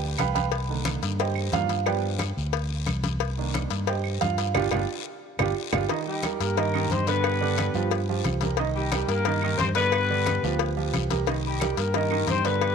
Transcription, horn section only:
6.07 G3 D#4 G4
6.42 A#3 G4 A#4
6.91 C4 G4 C5
7.08 B3 G4 B4
8.76 G3 D#4 G4
9.08 A#3 G4 A#4
9.58 C4 G4 C5
9.75 B3 G4 B4
11.46 G3 D#4 G4
11.79 A#3 G4 A#4
12.29 C4 G4 C5
12.45 B3 G4 B4

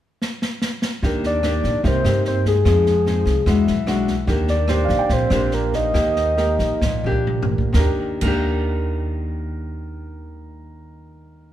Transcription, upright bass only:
1.03 D#2
1.64 A#1
1.84 C2
2.04 G2
2.65 F2
3.26 C2
3.46 E2
3.68 B1
4.27 D#2
4.89 A#1
5.10 A#1
5.30 A#1
5.94 D#2
6.59 A#1
6.81 A#1
7.04 A#1
7.74 D#2
8.22 D#2

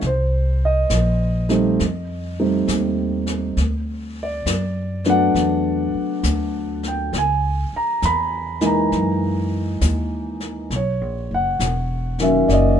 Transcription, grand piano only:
0.07 C5
0.65 D#5
1.49 G3 A3 C4 D#4
2.40 G3 A3 C4 D#4
4.23 D5
5.06 F#3 A3 B3 D4
5.10 F#5
6.88 G5
7.18 G#5
7.76 A#5
8.05 B5
8.61 E3 G#3 A#3 D#4
8.66 A#5
10.76 C#5
11.34 F#5
12.20 D#3 F#3 A#3 C#4 E5
12.48 D5
12.53 D#5

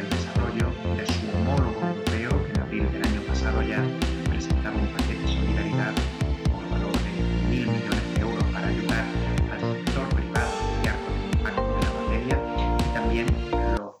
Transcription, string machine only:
Already playing: F3 A3 G4
0.60 A4
2.55 E3 C4 G4
4.50 A4
6.45 F3 D4 A#4
10.35 G3 A#3 A4
12.31 D3 F4

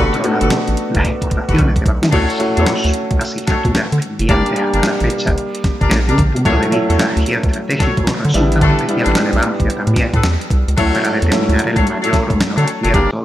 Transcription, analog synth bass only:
Already playing: G1
0.42 G1
0.68 A1
0.95 G1
1.32 G1
1.49 G1
1.59 B1
1.86 B1
2.13 D2
2.57 E2
2.85 D2
3.11 C#2
3.48 D2
3.65 D2
3.92 D3
4.20 F#1
4.29 G1
4.74 G1
5.01 A1
5.28 G1
5.64 G1
5.82 G1
5.92 A#1
6.19 A#1
6.45 D2
6.90 E2
7.17 D2
7.44 C#2
7.81 D2
7.98 D2
8.25 D3
8.35 A1
9.06 A1
9.33 B1
9.60 A1
9.87 A2
10.14 A2
10.24 E2
10.51 C2
10.68 C#2
10.78 D2
11.22 E2
11.49 D2
11.76 C#2
12.13 D2
12.30 D2
12.57 D3
12.85 F#1
12.94 G1

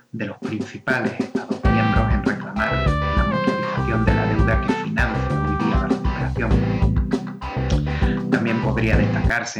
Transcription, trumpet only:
1.64 G4
2.57 E5
2.87 D5
3.32 C5
3.76 G4
4.07 A4
4.36 G4
4.69 A4
4.99 G4

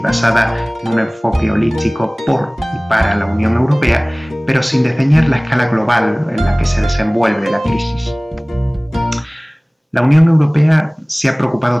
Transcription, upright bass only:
0.09 A#1
1.33 D#2
2.58 F2
3.00 F2
3.87 D#2
5.15 A#1
6.40 F1
7.66 A#1
8.31 D2
8.52 C2
8.74 A#1
8.95 A#1

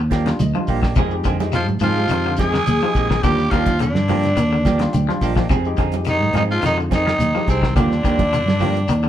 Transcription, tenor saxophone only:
1.55 F4
1.83 F4
2.40 G#4
3.24 G4
3.52 F4
3.82 D4
6.09 D#4
6.37 D#4
6.51 F4
6.66 D#4
6.94 D#4
7.50 C4
7.77 D4

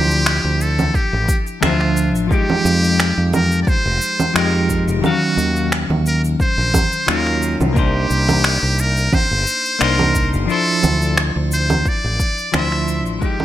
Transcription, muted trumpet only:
Already playing: G4
0.62 A4
0.96 G4
1.64 F4
2.32 G4
3.35 A#4
3.63 D5
3.69 C5
4.37 A#4
5.05 F#4
6.08 A#4
6.42 C5
7.09 A#4
7.78 G4
8.80 A#4
9.14 C5
9.83 A#4
10.51 A4
11.54 C5
11.88 D5
12.57 E5
13.24 G4

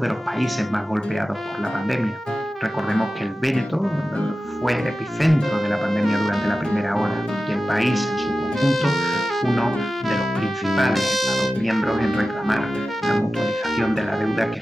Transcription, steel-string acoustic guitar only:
0.43 G#3 C#4 F4
1.03 G#3 C#4 F4
1.65 C#3 A#3 C#4 F4
2.26 C#3 A#3 C#4 F4
2.89 G3 A#3 D#4
3.53 G3 A#3 D#4
4.15 G#3 C4 D#4
4.78 G#3 C4 D#4
5.40 F3 A#3 C#4
6.03 F3 A#3 C#4
6.64 G3 A#3 D#4
7.28 G3 A#3 D#4
7.89 G#3 C4 D#4
8.52 G#3 C4 D#4
9.13 G#3 C4 F4
9.73 G#3 C4 F4
10.35 G3 C4 E4
10.95 G3 C4 E4
11.55 G#3 C4 D#4
12.14 G#3 C4 D#4
12.75 G#3 C#4 F4
13.35 G#3 C#4 F4
13.96 A#3 D#4 G4

